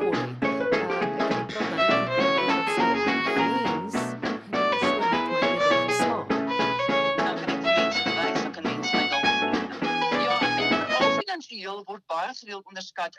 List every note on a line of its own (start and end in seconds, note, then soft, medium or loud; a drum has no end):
0.00 0.13 G#2 medium
0.00 0.08 G#4 medium
0.12 0.42 B2 loud
0.12 0.24 E3 medium
0.12 0.24 B3 medium
0.12 0.24 D4 medium
0.12 0.24 G#4 medium
0.12 kick soft
0.12 snare medium
0.12 hi-hat pedal medium
0.42 0.71 A2 medium
0.42 0.62 C#3 medium
0.42 0.62 E3 medium
0.42 0.62 A3 medium
0.42 0.62 C#4 medium
0.42 0.62 G#4 medium
0.42 0.61 C#5 medium
0.42 brush sweep medium
0.42 kick soft
0.42 snare medium
0.60 0.72 B4 loud
0.71 0.89 G#2 loud
0.71 0.83 C#3 medium
0.71 0.83 E3 medium
0.71 0.83 A3 medium
0.71 0.83 C#4 medium
0.71 0.83 G#4 medium
0.71 0.89 A4 medium
0.71 kick soft
0.71 snare medium
0.71 hi-hat pedal medium
0.90 1.01 G4 medium
0.90 muted upright bass stroke soft
0.90 snare soft
1.01 1.17 C#2 medium
1.01 1.21 C#3 medium
1.01 1.21 E3 medium
1.01 1.21 A3 medium
1.01 1.21 C#4 medium
1.01 1.49 G#4 medium
1.01 1.21 G#4 medium
1.01 high tom medium
1.18 1.30 G#3 medium
1.18 1.30 A3 medium
1.18 1.30 C#4 medium
1.18 1.30 E4 medium
1.18 1.30 G#4 medium
1.18 muted upright bass stroke soft
1.18 snare medium
1.30 1.47 B1 loud
1.30 1.41 C#3 medium
1.30 1.41 E3 medium
1.30 1.42 A3 medium
1.30 1.42 C#4 medium
1.30 1.42 G#4 medium
1.30 snare medium
1.30 hi-hat pedal medium
1.49 muted upright bass stroke soft
1.49 kick medium
1.49 crash medium
1.60 1.89 A1 medium
1.60 1.80 C#3 medium
1.60 1.80 E3 medium
1.60 1.80 A3 medium
1.60 1.80 C#4 medium
1.60 1.80 F#4 medium
1.60 brush sweep soft
1.60 kick soft
1.60 snare soft
1.78 1.93 E5 loud
1.88 2.18 B1 medium
1.88 2.00 C#3 medium
1.88 2.00 E3 medium
1.88 2.00 A3 medium
1.88 2.00 C#4 medium
1.88 2.00 F#4 medium
1.88 2.08 D5 medium
1.88 kick soft
1.88 snare medium
1.88 hi-hat pedal medium
2.08 2.21 C5 loud
2.18 2.47 C#2 medium
2.18 2.38 C#3 medium
2.18 2.38 E3 medium
2.18 2.38 A3 medium
2.18 2.38 C#4 medium
2.18 2.38 F#4 medium
2.18 2.39 C#5 loud
2.18 brush sweep medium
2.18 kick soft
2.18 snare soft
2.36 2.47 F#3 medium
2.36 2.47 A3 medium
2.36 2.47 C#4 medium
2.36 2.47 E4 medium
2.36 2.47 F#4 medium
2.36 2.51 B4 loud
2.47 2.77 E2 medium
2.47 2.59 C#3 medium
2.47 2.59 E3 medium
2.47 2.59 A3 medium
2.47 2.59 C#4 medium
2.47 2.59 F#4 medium
2.47 2.68 A4 medium
2.47 kick soft
2.47 snare medium
2.47 hi-hat pedal medium
2.67 2.81 G#4 medium
2.67 snare soft
2.77 3.06 F#2 medium
2.77 2.97 C#3 medium
2.77 2.97 E3 medium
2.77 2.94 F#3 medium
2.77 2.94 A#3 medium
2.77 2.97 A#3 medium
2.77 2.94 C#4 medium
2.77 2.97 C#4 medium
2.77 2.94 E4 medium
2.77 2.94 F#4 medium
2.77 2.97 F#4 medium
2.77 2.95 A#4 medium
2.77 brush sweep medium
2.77 kick soft
2.77 snare medium
2.95 3.09 G#4 medium
3.06 3.23 G#2 medium
3.06 3.17 C#3 medium
3.06 3.17 E3 medium
3.06 3.18 A#3 medium
3.06 3.17 C#4 medium
3.06 3.18 F#4 medium
3.06 3.28 F#4 medium
3.06 kick soft
3.06 snare medium
3.06 hi-hat pedal medium
3.24 3.35 F#3 medium
3.24 3.35 A#3 medium
3.24 3.35 C#4 medium
3.24 3.35 E4 medium
3.24 3.35 F#4 medium
3.24 3.40 G#4 medium
3.24 muted upright bass stroke soft
3.24 snare soft
3.36 3.65 A#2 medium
3.36 3.56 C#3 medium
3.36 3.56 E3 medium
3.36 3.56 A#3 medium
3.36 3.56 C#4 medium
3.36 3.56 F#4 medium
3.36 3.67 A#4 medium
3.36 brush sweep soft
3.36 kick soft
3.36 snare soft
3.64 3.94 F#2 loud
3.64 3.76 C#3 medium
3.64 3.76 E3 medium
3.64 3.76 A#3 medium
3.64 3.76 C#4 medium
3.64 3.76 F#4 medium
3.64 kick soft
3.64 snare medium
3.64 hi-hat pedal medium
3.93 4.14 B2 medium
3.93 4.23 B2 medium
3.93 4.14 F#3 medium
3.93 4.14 A3 medium
3.93 4.11 A3 medium
3.93 4.11 B3 medium
3.93 4.15 D4 medium
3.93 4.11 D4 medium
3.93 4.15 F#4 medium
3.93 4.11 F#4 medium
3.93 4.12 A4 medium
3.93 brush sweep medium
3.93 kick soft
3.93 snare medium
4.22 4.53 A2 medium
4.22 4.34 B2 medium
4.22 4.35 F#3 medium
4.22 4.35 A3 medium
4.22 4.35 D4 medium
4.22 4.35 F#4 medium
4.22 kick soft
4.22 snare medium
4.22 hi-hat pedal medium
4.53 4.82 G#2 medium
4.53 4.73 B2 medium
4.53 4.73 F#3 medium
4.53 4.73 A3 medium
4.53 4.73 D4 medium
4.53 4.73 F#4 medium
4.53 4.74 D5 medium
4.53 brush sweep medium
4.53 kick soft
4.53 snare soft
4.72 4.84 B4 medium
4.81 5.11 F#2 loud
4.81 4.93 B2 medium
4.81 4.93 F#3 medium
4.81 4.93 A3 medium
4.81 4.99 A3 medium
4.81 4.99 B3 medium
4.81 4.93 D4 medium
4.81 4.99 D4 medium
4.81 4.93 F#4 medium
4.81 4.99 F#4 medium
4.81 4.99 G#4 medium
4.81 5.00 C#5 medium
4.81 kick soft
4.81 snare medium
4.81 hi-hat pedal medium
5.00 5.14 A#4 medium
5.00 snare soft
5.12 5.41 E2 medium
5.12 5.32 E3 medium
5.12 5.32 B3 medium
5.12 5.32 E4 medium
5.12 5.32 G#4 medium
5.12 5.28 B4 medium
5.12 brush sweep medium
5.12 kick soft
5.12 snare soft
5.29 5.43 C5 medium
5.41 5.70 A1 medium
5.41 5.53 E3 medium
5.41 5.53 B3 medium
5.41 5.53 E4 medium
5.41 5.53 G#4 medium
5.41 5.57 C#5 medium
5.41 kick soft
5.41 snare medium
5.41 hi-hat pedal medium
5.58 5.73 D5 loud
5.58 snare soft
5.70 6.00 B1 medium
5.70 5.90 E3 medium
5.70 5.90 B3 medium
5.70 5.91 E4 medium
5.70 5.91 G#4 medium
5.70 5.87 C#5 medium
5.70 brush sweep medium
5.70 kick soft
5.70 snare soft
5.88 5.95 G#4 medium
5.99 6.29 G#1 medium
5.99 6.11 E3 medium
5.99 6.17 G#3 medium
5.99 6.11 B3 medium
5.99 6.17 B3 medium
5.99 6.11 E4 medium
5.99 6.17 E4 medium
5.99 6.11 G#4 medium
5.99 6.17 G#4 medium
5.99 6.17 B4 medium
5.99 kick soft
5.99 snare medium
5.99 hi-hat pedal medium
6.29 6.58 A1 medium
6.29 6.49 C#3 medium
6.29 6.50 E3 medium
6.29 6.46 A3 medium
6.29 6.50 A3 medium
6.29 6.46 C#4 medium
6.29 6.50 C#4 medium
6.29 6.46 E4 medium
6.29 6.50 G#4 medium
6.29 6.46 G#4 medium
6.29 6.46 A4 medium
6.29 brush sweep medium
6.29 kick soft
6.29 snare medium
6.48 6.80 B4 medium
6.59 6.88 B1 medium
6.59 6.70 C#3 medium
6.59 6.70 E3 medium
6.59 6.70 A3 medium
6.59 6.70 C#4 medium
6.59 6.70 G#4 medium
6.59 kick soft
6.59 snare medium
6.59 hi-hat pedal medium
6.79 6.89 C#5 medium
6.88 7.17 C#2 medium
6.88 7.08 C#3 medium
6.88 7.08 E3 medium
6.88 7.08 A3 medium
6.88 7.08 C#4 medium
6.88 7.09 G#4 medium
6.88 7.06 C#5 medium
6.88 brush sweep medium
6.88 kick soft
6.88 snare soft
7.18 7.35 E2 medium
7.18 7.29 C#3 medium
7.18 7.29 E3 medium
7.18 7.34 A3 medium
7.18 7.29 A3 medium
7.18 7.34 C#4 medium
7.18 7.30 C#4 medium
7.18 7.34 E4 medium
7.18 7.34 G#4 medium
7.18 7.29 G#4 medium
7.18 7.34 A4 medium
7.18 kick soft
7.18 snare medium
7.18 hi-hat pedal medium
7.36 muted upright bass stroke soft
7.36 snare soft
7.47 7.76 F#2 medium
7.47 7.67 C#3 medium
7.47 7.67 E3 medium
7.47 7.67 A3 medium
7.47 7.68 C#4 medium
7.47 7.67 F#4 medium
7.47 brush sweep medium
7.47 kick soft
7.47 snare soft
7.64 7.92 E5 loud
7.77 8.05 G#2 medium
7.77 7.88 C#3 medium
7.77 7.88 E3 medium
7.77 7.88 A3 medium
7.77 7.88 C#4 medium
7.77 7.88 F#4 medium
7.77 kick soft
7.77 snare medium
7.77 hi-hat pedal medium
7.93 8.04 F#5 loud
7.93 snare soft
8.06 8.22 A2 medium
8.06 8.26 C#3 medium
8.06 8.26 E3 medium
8.06 8.26 A3 medium
8.06 8.26 C#4 medium
8.06 8.26 F#4 medium
8.06 8.23 F#5 medium
8.06 brush sweep medium
8.06 kick soft
8.06 snare soft
8.23 8.34 A3 medium
8.23 8.34 C#4 medium
8.23 8.34 E4 medium
8.23 8.34 F#4 medium
8.23 8.34 A4 medium
8.23 muted upright bass stroke soft
8.35 8.64 F#2 loud
8.35 8.46 C#3 medium
8.35 8.46 E3 medium
8.35 8.47 A3 medium
8.35 8.47 C#4 medium
8.35 8.46 F#4 medium
8.35 kick soft
8.35 snare medium
8.35 hi-hat pedal medium
8.64 8.81 B2 medium
8.64 8.84 B2 medium
8.64 8.84 F#3 medium
8.64 8.85 A3 medium
8.64 8.85 D4 medium
8.64 8.85 F#4 medium
8.64 brush sweep soft
8.64 kick soft
8.64 snare soft
8.82 9.14 F#5 loud
8.82 muted upright bass stroke soft
8.93 9.23 A2 medium
8.93 9.04 B2 medium
8.93 9.04 F#3 medium
8.93 9.05 A3 medium
8.93 9.05 D4 medium
8.93 9.05 F#4 medium
8.93 kick soft
8.93 snare medium
8.93 hi-hat pedal medium
9.12 9.23 G#5 loud
9.23 9.52 G#2 medium
9.23 9.43 B2 medium
9.23 9.43 F#3 medium
9.23 9.43 A3 medium
9.23 9.43 D4 medium
9.23 9.43 F#4 medium
9.23 9.34 G#5 loud
9.23 brush sweep soft
9.23 kick soft
9.23 snare soft
9.42 9.52 A3 medium
9.42 9.52 B3 medium
9.42 9.52 D4 medium
9.42 9.52 F#4 medium
9.42 9.52 A4 medium
9.52 9.82 F#2 loud
9.52 9.63 B2 medium
9.52 9.64 F#3 medium
9.52 9.64 A3 medium
9.52 9.64 D4 medium
9.52 9.64 F#4 medium
9.52 kick soft
9.52 snare medium
9.52 hi-hat pedal medium
9.72 snare soft
9.82 10.11 E2 medium
9.82 10.02 E3 medium
9.82 10.02 B3 medium
9.82 10.02 D4 medium
9.82 10.02 G#4 medium
9.82 10.03 G#5 medium
9.82 brush sweep soft
9.82 kick soft
9.82 snare medium
10.02 10.16 B4 medium
10.11 10.40 C#2 medium
10.11 10.22 E3 medium
10.11 10.22 B3 medium
10.11 10.23 D4 medium
10.11 10.23 G#4 medium
10.11 10.32 D5 medium
10.11 kick soft
10.11 snare medium
10.11 hi-hat pedal medium
10.30 10.44 F#5 loud
10.30 snare soft
10.41 10.70 B1 medium
10.41 10.61 E3 medium
10.41 10.61 B3 medium
10.41 10.61 D4 medium
10.41 10.61 G#4 medium
10.41 10.59 G#5 loud
10.41 brush sweep soft
10.41 kick soft
10.41 snare soft
10.58 10.69 G#3 medium
10.58 10.69 B3 medium
10.58 10.69 D4 medium
10.58 10.69 E4 medium
10.58 10.69 G#4 medium
10.58 10.74 F#5 loud
10.70 10.87 G#1 medium
10.70 10.81 E3 medium
10.70 10.81 B3 medium
10.70 10.82 D4 medium
10.70 10.82 G#4 medium
10.70 10.88 E5 medium
10.70 kick soft
10.70 snare medium
10.70 hi-hat pedal medium
10.88 10.99 D#5 loud
10.88 muted upright bass stroke soft
10.88 snare soft
11.00 11.21 A1 medium
11.00 11.19 B2 medium
11.00 11.20 E3 medium
11.00 11.20 A3 medium
11.00 11.20 C#4 medium
11.00 11.20 A4 medium
11.00 11.11 C#5 medium
11.00 brush sweep medium
11.00 kick soft
11.00 snare medium
11.18 11.21 A3 medium
11.18 11.21 B3 medium
11.18 11.21 C#4 medium
11.18 11.21 E4 medium
11.18 11.21 A4 loud